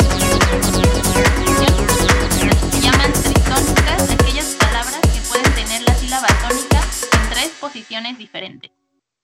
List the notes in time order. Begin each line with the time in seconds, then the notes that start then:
Already playing: F#3 C#4 F#4 F#5 C#6
0.10 F#1 F#3, clap, closed hi-hat
0.20 F#1 G#3 C#5, open hi-hat, shaker
0.31 F#1 G#3, cross-stick, closed hi-hat, shaker
0.42 F#3 B4, kick, clap, closed hi-hat, ride, shaker
0.52 F#2 G#3, closed hi-hat
0.63 F#1 G#3, open hi-hat, shaker
0.73 F#1 F#3, closed hi-hat, shaker
0.84 G#3 B4, kick, closed hi-hat, ride, shaker
0.94 F#1 G#3, closed hi-hat
1.04 F#1 F#3, open hi-hat, shaker
1.15 F#1 G#3 B4, closed hi-hat, shaker
1.26 G#3, kick, cross-stick, clap, closed hi-hat, ride, shaker
1.36 F#1 F#3, closed hi-hat
1.47 F#1 G#3 C#5, open hi-hat, shaker
1.57 F#1 G#3, closed hi-hat, shaker
1.68 F#3, kick, closed hi-hat, ride, shaker
1.78 C#2 G#3, closed hi-hat
1.89 F#1 G#3 B4, cross-stick, open hi-hat, shaker
1.99 F#1 F#3, closed hi-hat, shaker
2.09 G#3 B4, kick, clap, closed hi-hat, ride, shaker
2.20 F#1 G#3, closed hi-hat
2.31 F#1 F#3, open hi-hat, shaker
2.40 F#1 G#3, cross-stick, closed hi-hat, shaker
2.52 kick, closed hi-hat, ride, shaker
2.62 F#1, closed hi-hat
2.72 F#1, open hi-hat, shaker
2.83 F#1, closed hi-hat, shaker
2.94 kick, clap, closed hi-hat, ride, shaker
3.04 F#1, cross-stick, closed hi-hat
3.15 F#1, open hi-hat, shaker
3.25 F#1, closed hi-hat, shaker
3.35 kick, closed hi-hat, ride, shaker
3.46 F#1, clap, closed hi-hat
3.56 F#1, cross-stick, open hi-hat, shaker
3.67 F#1, closed hi-hat, shaker
3.77 kick, clap, closed hi-hat, ride, shaker
3.88 F#1, closed hi-hat
3.98 F#2, open hi-hat, shaker
4.09 F#1, closed hi-hat, shaker
4.19 kick, cross-stick, closed hi-hat, ride
4.30 closed hi-hat
4.40 open hi-hat
4.51 closed hi-hat
4.61 kick, clap, closed hi-hat, ride
4.72 cross-stick, closed hi-hat
4.82 open hi-hat
4.93 closed hi-hat
5.03 kick, closed hi-hat, ride
5.14 closed hi-hat
5.24 open hi-hat
5.35 cross-stick, closed hi-hat
5.45 kick, clap, closed hi-hat, ride
5.56 closed hi-hat
5.66 open hi-hat
5.77 closed hi-hat
5.87 kick, cross-stick, closed hi-hat, ride
5.98 closed hi-hat
6.08 open hi-hat
6.19 closed hi-hat
6.29 kick, clap, closed hi-hat, ride
6.40 closed hi-hat
6.50 cross-stick, open hi-hat
6.61 closed hi-hat
6.71 kick, closed hi-hat, ride
6.82 clap, closed hi-hat
6.92 open hi-hat
7.03 cross-stick, closed hi-hat
7.13 kick, clap, closed hi-hat, ride
7.24 closed hi-hat
7.34 open hi-hat
7.45 closed hi-hat